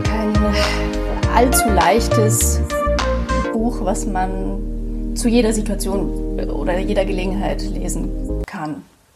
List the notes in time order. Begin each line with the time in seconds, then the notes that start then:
Already playing: G#3 C4 D#4
0.05 D#4 G#4 C5 D#5, kick, closed hi-hat
0.34 C2 D#4 G#4 C5 D#5, kick, closed hi-hat
0.64 G#1 D#4 G#4 C5 D#5, clap, closed hi-hat
0.93 F1, closed hi-hat
1.23 A#1 F3 A#3 D4 F4 A#4 D5, kick, closed hi-hat
1.52 F5, closed hi-hat
1.68 C2 D4 F4 A#4 D5
1.82 clap, closed hi-hat
1.97 A#1
2.11 A#2 D5, closed hi-hat
2.41 D2, closed hi-hat
2.70 A#1 D5, closed hi-hat
2.86 A#1
2.99 A#1 C5, clap, closed hi-hat
3.29 A#1 C5, open hi-hat
3.44 D4 F4 A#4 C5
3.58 D#1 G3 A#3 D#4 G4 A#4
5.93 D#1 C4 D#4 G4 A#4
8.28 G#1 G#3 D#4 G#4 C5